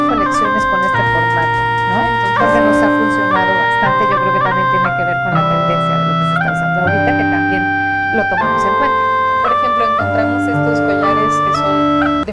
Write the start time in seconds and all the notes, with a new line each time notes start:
Already playing: C3 G3 C4 D4
0.09 E5
0.18 D5
0.26 C5
0.34 D5
0.45 C5
0.93 A#2 A#4
2.37 G3 A#3 C5 D5
2.41 D4
3.31 D5
3.36 A#4
3.84 C3 C5
4.12 D5
4.17 C5
4.41 D5
4.46 A#4
4.51 C5
4.85 F5
5.31 E3 G3 C4
5.36 E5
6.36 F5
6.41 G5
6.48 F5
6.84 G2 G5
8.38 A3 A#3 G4 C5 A5
9.45 D5 E5
9.99 G2 F5
10.52 D3
11.03 A#3 D5
11.54 D4 E5
12.02 G5
12.06 E5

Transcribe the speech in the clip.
colecciones con este formato, ¿no? Ah, Porque nos ha funcionado bastante. Yo creo que también tiene que ver con la tendencia de lo que se está usando ahorita, que también lo tomamos en cuenta. Por ejemplo, encontramos estos collares que son de